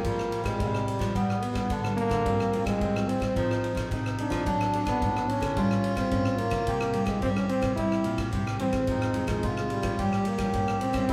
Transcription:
Already playing: G#3 A#3 C4 G4
0.04 F3 G3, kick, ride
0.19 cross-stick
0.32 ride
0.44 F3 G#3 C4 G4, kick, cross-stick, ride
0.60 C3, kick, ride
0.74 G#3 C4 G4, cross-stick
0.87 G3, ride
0.99 F3 G3 B3 D4, kick, cross-stick, ride
1.15 G2 G3 B3, kick, ride
1.30 cross-stick
1.42 B3, ride
1.54 G3 B3 D4, kick, cross-stick, ride
1.70 D3 D4, kick, ride
1.84 G3 B3 D4, cross-stick
1.97 A#3, ride
2.09 D3, kick, cross-stick, ride
2.25 G2 F3 G3 C4 F4, kick, ride
2.40 cross-stick
2.53 F3 C4 F4, ride
2.65 G3 G#3, kick, cross-stick, ride
2.81 G2 G3 C4, kick, ride
2.96 F3 C4 F4, cross-stick
3.08 C4, ride
3.20 G3, kick, cross-stick, ride
3.36 F3 C4 D#4 A4, kick, ride
3.51 cross-stick
3.64 ride
3.75 F3, kick, cross-stick, ride
3.91 C3 C4 D#4 A4, kick, ride
4.06 cross-stick
4.18 C4 D4 D#4 A4, ride
4.30 F3 C4 D4 A4, kick, cross-stick, ride
4.46 F#3 D4, kick, ride
4.61 cross-stick
4.73 C4 D4 A4, ride
4.85 F#3 B3, kick, cross-stick, ride
5.01 A2 F#3, kick, ride
5.15 C4 D4 A4, cross-stick
5.29 C#4, ride
5.41 D3, kick, cross-stick, ride
5.56 G2 F3 G3 A#3 C#4 F4, kick, ride
5.71 cross-stick
5.84 ride
5.95 G3 C4, kick, cross-stick, ride
6.11 G2 F3 A#3 C#4, kick, ride
6.25 cross-stick
6.38 F3 A#3 C#4, ride
6.50 C#3 G3 C4 E4, kick, cross-stick, ride
6.67 C3 G4, kick, ride
6.80 cross-stick
6.93 G3 C4 E4, ride
7.06 C3 G#3, kick, cross-stick, ride
7.22 G2 G3 C4, kick, ride
7.35 G3 C4 C#4 E4, cross-stick
7.49 C4, ride
7.62 C3, kick, cross-stick, ride
7.76 C3 G3 C4 E4, kick, ride
7.92 cross-stick
8.04 A#2, ride
8.18 kick, cross-stick, ride
8.32 G2 C3 G3 C4 E4, kick, ride
8.47 cross-stick
8.59 E3 G3 C4 E4, ride
8.73 D#3 G#3 C4, kick, cross-stick, ride
8.87 F2 F3 D#4, kick, ride
9.02 cross-stick
9.14 D#3 G#3 C4, ride
9.27 F3 G#3, kick, cross-stick, ride
9.43 C3 F4, kick, ride
9.57 D#3 G#3 C4, cross-stick
9.70 G3, ride
9.82 F3, kick, cross-stick, ride
9.98 G2 F3 G3 A#3 C#4 G4, kick, ride
10.12 cross-stick
10.25 A#3, ride
10.38 F3 G3 A#3 C#4, kick, cross-stick, ride
10.53 G2 F3 A#3 C#4, kick, ride
10.68 cross-stick
10.81 C4, ride
10.93 G3 C4 C#4 E4, kick, cross-stick, ride
11.09 E4, ride

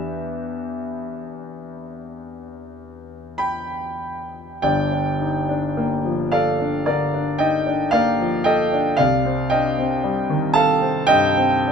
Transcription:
Already playing: E2 E3 B3 D4 G4 B4 E5
3.38 G5 B5
4.62 G1 G2 D5 G5
4.92 D4
5.21 D#4
5.49 D4
5.77 A#3
6.05 F3
6.32 A4 D5 F5
6.60 D4
6.86 D3 A#4 D5
7.14 D4
7.38 D#4 D#5 G5
7.67 D4
7.91 A#3 D5 F5
8.20 F3
8.44 A4 D#5 G5
8.73 D4
8.97 C2 D5 F5
9.25 C4
9.50 D4 D#5 G5
9.78 C4
10.03 G3
10.30 D#3
10.54 A4 F5 A5
10.82 C4
11.07 G2 D#5 G5
11.37 C4
11.67 D4

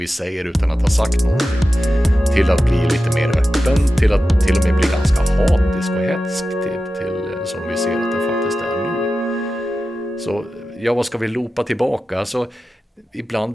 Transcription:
0.55 A#1 A#3 F4 G#4 C#5, kick, closed hi-hat
0.87 A#1, kick
0.98 closed hi-hat
1.05 closed hi-hat
1.12 closed hi-hat
1.19 closed hi-hat
1.30 C#3
1.41 snare, clap
1.46 A#1
1.62 A#1, kick
1.73 closed hi-hat
1.83 G#1, closed hi-hat
1.94 A#1
2.05 C#2, kick, closed hi-hat
2.26 closed hi-hat
2.58 A#2, kick, closed hi-hat
2.91 snare, closed hi-hat
3.12 closed hi-hat
3.33 A#1, kick
3.44 closed hi-hat
3.55 snare, clap
3.66 closed hi-hat
3.76 A#1, kick, open hi-hat
3.87 closed hi-hat
3.98 F#1 F#3 F#4 A#4 C#5, kick, closed hi-hat
4.19 F#2
4.30 C#2, kick
4.41 closed hi-hat
4.48 closed hi-hat
4.55 closed hi-hat
4.62 closed hi-hat
4.84 snare, clap
5.05 F#1, kick
5.16 closed hi-hat
5.26 closed hi-hat
5.48 C#2, kick, closed hi-hat
7.41 A#3 F4 G#4 C#5

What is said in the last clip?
Vi säger utan att ha sagt någonting. Till att bli lite mer öppen, till att till och med bli ganska hatisk och hetsk till, till eh, som vi ser att den faktiskt är nu. Så ja, vad ska vi lopa tillbaka? Alltså, ibland